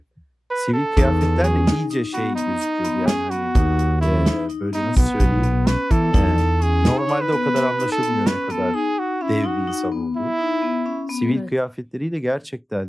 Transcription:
0.50 0.72 B4 medium
0.73 1.40 A4 medium
0.97 1.70 E2 medium
0.97 1.34 D#4 medium
0.97 kick medium
0.97 closed hi-hat medium
1.21 snare soft
1.21 closed hi-hat soft
1.43 1.62 C#4 medium
1.43 1.87 G#4 medium
1.43 closed hi-hat medium
1.67 1.85 D#4 medium
1.67 snare medium
1.67 closed hi-hat medium
1.91 2.09 D#4 medium
1.91 closed hi-hat medium
2.13 2.51 B3 medium
2.13 2.34 F#4 medium
2.13 closed hi-hat soft
2.35 3.08 D#4 medium
2.35 closed hi-hat medium
2.61 2.80 D#4 medium
2.61 closed hi-hat medium
2.84 3.03 B3 medium
2.84 closed hi-hat medium
3.06 3.26 C#4 medium
3.06 3.32 G#4 medium
3.06 snare medium
3.06 closed hi-hat medium
3.30 3.50 B3 medium
3.30 4.00 F#4 medium
3.30 closed hi-hat medium
3.55 4.29 D#2 medium
3.55 3.92 D#4 medium
3.55 kick medium
3.55 closed hi-hat medium
3.79 closed hi-hat medium
4.01 4.21 C#4 medium
4.01 4.45 E4 medium
4.01 closed hi-hat medium
4.26 4.44 D#4 medium
4.26 snare medium
4.26 closed hi-hat medium
4.49 4.68 D#4 medium
4.49 closed hi-hat soft
4.73 5.10 B3 medium
4.73 4.95 D#4 medium
4.73 snare soft
4.73 closed hi-hat soft
4.96 5.06 B1 medium
4.96 5.69 B3 medium
4.96 kick medium
4.96 closed hi-hat medium
5.20 5.75 B1 medium
5.20 5.38 D#4 medium
5.20 kick medium
5.20 closed hi-hat medium
5.43 5.62 B3 medium
5.43 closed hi-hat medium
5.67 5.85 C#4 medium
5.67 5.92 B4 medium
5.67 snare medium
5.67 closed hi-hat medium
5.90 6.09 E3 medium
5.90 6.09 B3 medium
5.90 6.64 A4 medium
5.90 kick medium
5.90 closed hi-hat medium
6.13 6.88 E2 medium
6.13 6.51 D#4 medium
6.13 kick medium
6.13 closed hi-hat medium
6.38 snare soft
6.38 closed hi-hat medium
6.60 6.79 C#4 medium
6.60 7.00 G#4 medium
6.60 closed hi-hat medium
6.84 7.03 D#4 medium
6.84 snare medium
6.84 closed hi-hat medium
6.98 7.22 C#5 medium
7.07 7.26 D#4 medium
7.07 closed hi-hat medium
7.21 7.91 B4 medium
7.31 7.69 B3 medium
7.31 closed hi-hat soft
7.56 snare soft
7.56 closed hi-hat medium
7.79 7.97 D#4 medium
7.79 closed hi-hat medium
7.92 8.28 A4 medium
8.02 8.21 B3 medium
8.02 closed hi-hat soft
8.26 8.45 C#4 medium
8.26 8.53 B4 medium
8.26 snare medium
8.26 closed hi-hat medium
8.50 8.69 B3 medium
8.50 8.76 A4 medium
8.50 closed hi-hat medium
8.74 9.11 D#4 medium
8.74 9.00 G#4 medium
8.99 9.24 F#4 medium
9.21 9.39 C#4 medium
9.21 9.48 E4 medium
9.44 9.63 D#4 medium
9.44 9.89 F#4 medium
9.67 9.86 D#4 medium
9.91 10.29 B3 medium
10.16 11.07 E4 loud
10.39 10.58 D#4 medium
10.62 10.81 B3 medium
10.86 11.05 C#4 medium
11.09 11.28 B3 medium

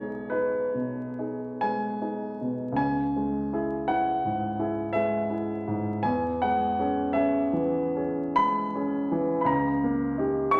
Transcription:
0.00 2.71 B1 soft
0.00 0.15 G#3 soft
0.00 0.27 D#4 soft
0.00 0.27 G#4 soft
0.00 0.29 C#5 medium
0.00 2.80 D#5 medium
0.30 0.69 D#4 soft
0.30 0.69 G#4 soft
0.30 1.61 B4 medium
0.74 1.46 B2 soft
1.19 1.58 D#4 soft
1.19 1.58 G#4 soft
1.61 2.25 G#3 soft
1.61 2.75 G#5 medium
2.02 2.36 D#4 soft
2.02 2.36 G#4 soft
2.41 2.78 B2 soft
2.72 5.97 C#2 soft
2.76 3.88 G#5 medium
3.16 3.75 G#3 soft
3.53 3.85 E4 soft
3.53 3.85 G#4 soft
3.88 4.21 E4 soft
3.88 4.21 G#4 soft
3.88 4.94 F#5 medium
4.24 4.81 G#2 soft
4.59 4.91 E4 soft
4.59 4.91 G#4 soft
4.93 5.52 G#3 soft
4.93 6.03 E5 medium
5.30 5.63 E4 soft
5.30 5.63 G#4 soft
5.67 6.05 G#2 soft
6.03 9.44 E2 soft
6.03 6.41 G#5 medium
6.42 7.00 G#3 soft
6.42 7.14 F#5 medium
6.79 7.11 C#4 soft
6.79 7.11 G#4 soft
7.13 7.49 C#4 soft
7.13 7.49 G#4 soft
7.13 8.36 E5 medium
7.53 8.20 E3 soft
7.96 8.33 C#4 soft
7.96 8.33 G#4 soft
8.36 8.97 G#3 soft
8.36 9.40 B5 medium
8.75 9.08 C#4 soft
8.75 9.08 G#4 soft
9.11 9.48 E3 soft
9.41 10.60 C#2 medium
9.41 9.48 B5 soft
9.46 10.53 A#5 medium
9.84 10.39 A#3 soft
10.18 10.50 D#4 soft
10.18 10.50 G4 soft
10.51 10.60 D#4 soft
10.51 10.60 G4 soft
10.51 10.60 C#6 medium

